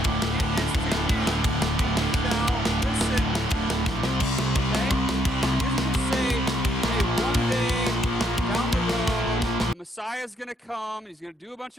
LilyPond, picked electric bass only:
\new Staff \with { instrumentName = "Picked electric bass" } { \clef bass \time 4/4 \key d \minor \tempo 4 = 173 d,,8 d,,8 d,,4 d,,8 d,,8 d,,8 d,,8 | d,,8 d,,8 d,,4 d,,8 d,,8 d,,8 d,,8 | r8 d,,8 d,,4 d,,8 d,,8 bes,,8 c,8 | c,8 c,8 c,4 c,8 c,8 c,8 c,8 |
c,8 c,8 c,4 c,8 c,8 c,8 bes,,8 | bes,,8 bes,,8 bes,,4 bes,,8 bes,,8 bes,,8 bes,,8 | bes,,8 bes,,8 bes,,4 bes,,8 bes,,8 bes,,8 bes,,8 | }